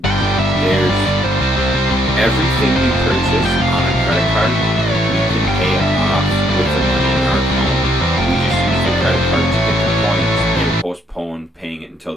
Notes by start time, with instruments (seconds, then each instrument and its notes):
0.04 picked electric bass G1, distorted electric guitar G2 D3 G3, lead electric guitar G5
0.21 picked electric bass G1, distorted electric guitar G2 D3 G3
0.37 picked electric bass G1, distorted electric guitar G2 D3 G3, lead electric guitar E5
0.55 picked electric bass G1, distorted electric guitar G2 D3 G3
0.72 picked electric bass G1, distorted electric guitar G2 D3 G3, lead electric guitar D5
0.89 picked electric bass G1, distorted electric guitar G2 D3 G3
1.06 picked electric bass G1, distorted electric guitar G2 D3 G3, lead electric guitar D5
1.24 picked electric bass G1, distorted electric guitar G2 D3 G3, lead electric guitar C5
1.41 picked electric bass C2, distorted electric guitar C3 G3 C4
1.57 picked electric bass C2, distorted electric guitar C3 G3 C4
1.74 picked electric bass C2, distorted electric guitar C3 G3 C4
1.90 picked electric bass C2, distorted electric guitar C3 G3 C4
2.07 picked electric bass C2, distorted electric guitar C3 G3 C4
2.25 picked electric bass C2, distorted electric guitar C3 G3 C4
2.41 picked electric bass C2, distorted electric guitar C3 G3 C4
2.57 picked electric bass C2, distorted electric guitar C3 G3 C4
2.75 picked electric bass F1, distorted electric guitar F2 C3 F3, lead electric guitar C5
2.90 picked electric bass F1, distorted electric guitar F2 C3 F3
3.09 picked electric bass F1, distorted electric guitar F2 C3 F3, lead electric guitar A5
3.26 picked electric bass F1, distorted electric guitar F2 C3 F3
3.43 picked electric bass F1, distorted electric guitar F2 C3 F3, lead electric guitar G5
3.59 picked electric bass F1, distorted electric guitar F2 C3 F3, lead electric guitar F5
3.77 picked electric bass F1, distorted electric guitar F2 C3 F3
3.94 picked electric bass B1, distorted electric guitar F2 C3 F3
4.11 picked electric bass A1, distorted electric guitar A2 E3 A3, lead electric guitar E5
4.27 picked electric bass A1, distorted electric guitar A2 E3 A3
4.45 picked electric bass A1, distorted electric guitar A2 E3 A3, lead electric guitar E5
4.62 picked electric bass A1, distorted electric guitar A2 E3 A3
4.77 picked electric bass A1, distorted electric guitar A2 E3 A3, lead electric guitar C#5
4.95 picked electric bass A1, distorted electric guitar A2 E3 A3
5.11 picked electric bass A1, distorted electric guitar A2 E3 A3
5.29 picked electric bass A1, distorted electric guitar A2 E3 A3
5.46 picked electric bass G1, distorted electric guitar G2 D3 G3, lead electric guitar G5
5.63 picked electric bass G1, distorted electric guitar G2 D3 G3
5.80 picked electric bass G1, distorted electric guitar G2 D3 G3, lead electric guitar E5
5.96 picked electric bass G1, distorted electric guitar G2 D3 G3
6.14 picked electric bass G1, distorted electric guitar G2 D3 G3, lead electric guitar D5
6.31 picked electric bass G1, distorted electric guitar G2 D3 G3
6.48 picked electric bass G1, distorted electric guitar G2 D3 G3, lead electric guitar D5
6.65 picked electric bass D2, distorted electric guitar G2 D3 G3, lead electric guitar C5
6.82 picked electric bass C2, distorted electric guitar C3 G3 C4
6.99 picked electric bass C2, distorted electric guitar C3 G3 C4
7.16 picked electric bass C2, distorted electric guitar C3 G3 C4
7.32 picked electric bass C2, distorted electric guitar C3 G3 C4
7.50 picked electric bass C2, distorted electric guitar C3 G3 C4
7.66 picked electric bass C2, distorted electric guitar C3 G3 C4
7.83 picked electric bass C2, distorted electric guitar C3 G3 C4
8.01 picked electric bass E2, distorted electric guitar C3 G3 C4
8.18 picked electric bass F1, distorted electric guitar F2 C3 F3, lead electric guitar G5
8.35 picked electric bass F1, distorted electric guitar F2 C3 F3
8.52 picked electric bass F1, distorted electric guitar F2 C3 F3, lead electric guitar F5
8.68 picked electric bass F1, distorted electric guitar F2 C3 F3, lead electric guitar E5
8.85 picked electric bass F1, distorted electric guitar F2 C3 F3, lead electric guitar D5
9.02 picked electric bass F1, distorted electric guitar F2 C3 F3, lead electric guitar C5
9.19 picked electric bass F1, distorted electric guitar F2 C3 F3
9.34 picked electric bass F1, distorted electric guitar F2 C3 F3, lead electric guitar C#5
9.52 picked electric bass A1, distorted electric guitar A2 E3 A3
9.70 picked electric bass A1, distorted electric guitar A2 E3 A3
9.87 picked electric bass A1, distorted electric guitar A2 E3 A3
10.03 picked electric bass A1, distorted electric guitar A2 E3 A3
10.19 picked electric bass A1, distorted electric guitar A2 E3 A3
10.36 picked electric bass A1, distorted electric guitar A2 E3 A3
10.53 picked electric bass A1, distorted electric guitar A2 E3 A3
10.70 picked electric bass A1, distorted electric guitar A2 E3 A3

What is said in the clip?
there's everything we purchase on a credit card, we can pay off with the money in our account. We just use the credit card to get the points and postpone paying it until